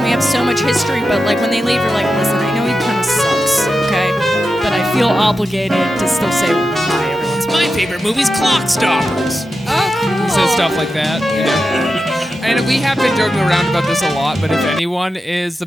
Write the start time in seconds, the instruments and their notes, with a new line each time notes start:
Already playing: alto saxophone C4, trumpet D#4
0.00 upright piano G#3 C4 D#4 F4
0.09 upright bass G#1, alto saxophone C#4, open hi-hat
0.13 trumpet F4
0.25 snare
0.36 alto saxophone F4, trumpet G#4, closed hi-hat
0.51 open hi-hat
0.60 upright bass G#1, alto saxophone G#4, open hi-hat
0.64 trumpet B4
0.75 alto saxophone F#4, trumpet A#4, snare, ride
1.00 upright bass F#1, upright piano B3 C#4 D4 F4, alto saxophone G#4, trumpet B4, open hi-hat
1.12 upright bass G1, alto saxophone G4, trumpet C#5, open hi-hat
1.27 upright piano B3 C#4 D4 F4
1.37 closed hi-hat
1.53 open hi-hat
1.63 upright bass F#1, alto saxophone C#4, trumpet F#4, open hi-hat
1.89 alto saxophone C#4, trumpet E4, closed hi-hat
2.03 upright piano A3 C#4 E4 G#4, open hi-hat
2.13 upright bass C#2, alto saxophone C#4, trumpet F#4, open hi-hat
2.28 upright piano A3 C#4 E4 G#4
2.38 alto saxophone E4, trumpet G#4, closed hi-hat
2.54 open hi-hat
2.65 upright bass B1, alto saxophone F#4, trumpet B4, open hi-hat
2.80 alto saxophone F#4, trumpet A4, snare, ride
3.05 alto saxophone G#4, trumpet B4, open hi-hat
3.15 upright bass F#1, alto saxophone A4, trumpet C#5, open hi-hat
3.30 upright piano A3 C#4 D#4 F#4
3.41 closed hi-hat
3.55 upright piano G#3 A#3 D#4 F4, alto saxophone G#4, trumpet B4, open hi-hat
3.66 upright bass C#2, alto saxophone A#4, trumpet D#5, open hi-hat
3.81 snare
3.92 alto saxophone A#4, trumpet C#5, closed hi-hat
4.07 open hi-hat
4.17 upright bass G#1, alto saxophone G#4, trumpet C5, open hi-hat
4.32 upright piano G#3 A#3 D#4 F4
4.43 alto saxophone F4, trumpet A#4, closed hi-hat
4.58 alto saxophone F4, trumpet G#4, open hi-hat
4.68 upright bass C2, alto saxophone D#4, trumpet F#4, open hi-hat
4.83 snare
4.93 upright bass C2, alto saxophone F#4, trumpet A#4, closed hi-hat
5.09 upright piano A3 C#4 D#4 F#4
5.19 upright bass B1, open hi-hat
5.45 closed hi-hat
5.60 open hi-hat
5.69 upright bass A#1, upright piano G#3 C4 C#4 F4, alto saxophone C#4, trumpet F4, open hi-hat
5.96 alto saxophone A#3, trumpet D#4, closed hi-hat
6.10 upright bass A1
6.21 upright bass F1, alto saxophone C#4, trumpet F4, open hi-hat
6.46 upright piano G#3 C4 C#4 F4, alto saxophone F4, trumpet G#4, closed hi-hat
6.61 upright bass A#2
6.71 upright bass D#2, alto saxophone D#4, trumpet F#4, open hi-hat
6.86 upright piano A#3 C#4 F4 F#4, alto saxophone F4, trumpet G#4
6.97 alto saxophone F#4, trumpet A#4, closed hi-hat
7.12 muted upright bass stroke, open hi-hat
7.22 upright bass C2, snare
7.48 upright piano A#3 D4 E4 A#4, snare
7.63 snare
7.73 upright bass F2, kick, crash
7.99 upright bass E2, hi-hat pedal, ride
8.14 trumpet G4, muted upright bass stroke, ride
8.24 upright bass D2, ride
8.39 upright piano C4 D4 G4 A4, trumpet A4
8.50 upright bass C2, trumpet F4, hi-hat pedal, ride
8.75 upright bass A1, upright piano C4 D#4 G4 A4, ride
8.79 trumpet A4
9.00 upright bass G1, hi-hat pedal, ride
9.06 trumpet F4
9.16 upright piano C4 E4 F#4 C5, snare
9.26 upright bass D2, ride
9.52 upright bass C2, hi-hat pedal, ride
9.69 trumpet A4
9.76 upright bass A#1, ride
9.95 trumpet A#4
10.02 upright bass C2, hi-hat pedal, ride
10.07 trumpet G4
10.17 ride
10.28 upright bass D2, trumpet A#4, ride
10.53 upright bass F2, hi-hat pedal, ride
10.59 trumpet G4
10.69 upright piano A#3 D4 F#4 G4, ride
10.78 upright bass E2, ride
10.86 upright bass D2
10.95 upright bass A#1
11.03 upright bass D2, snare, hi-hat pedal, ride
11.19 trumpet C#5, kick, ride
11.29 upright bass A2, ride
11.44 upright piano A3 C#4 E4 G4, trumpet D5, snare
11.54 upright bass G2, hi-hat pedal, ride
11.60 trumpet C#5
11.69 upright piano C4 E4 F4 G4, kick
11.80 upright bass F2, ride
11.85 trumpet E5
12.05 upright bass E2, hi-hat pedal, ride
12.10 trumpet C5
12.22 ride
12.32 upright bass D2, ride
12.46 upright piano C4 E4 F4 G4, kick
12.58 upright bass C2, hi-hat pedal, ride
12.66 snare
12.73 snare, ride
12.83 upright bass A#1, ride
12.97 upright piano C4 C#4 F4 G#4, trumpet C5, snare
13.08 upright bass G#1, trumpet A#4, hi-hat pedal, ride
13.23 trumpet G#4, ride
13.33 upright bass D#2, trumpet G4, ride
13.48 trumpet A4, ride
13.58 upright bass C#2, hi-hat pedal, ride
13.62 trumpet A#4
13.74 trumpet C5, ride
13.84 upright bass F2, trumpet D5, ride
13.98 trumpet G4, muted upright bass stroke
14.09 upright bass D2, hi-hat pedal, ride
14.25 ride
14.34 upright bass G2, ride
14.49 upright piano A3 C4 D4 G4, trumpet E5
14.60 upright bass A2, hi-hat pedal, ride
14.64 trumpet D5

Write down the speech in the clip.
We have so much history, but like when they leave, we're like, listen, I know he kind of sucks, okay, but I feel obligated to still say hi every once in a while. My favorite movie's Clock Stoppers. Oh, cool. He says stuff like that, you know. Yeah. And we have been joking around about this a lot, but if anyone is the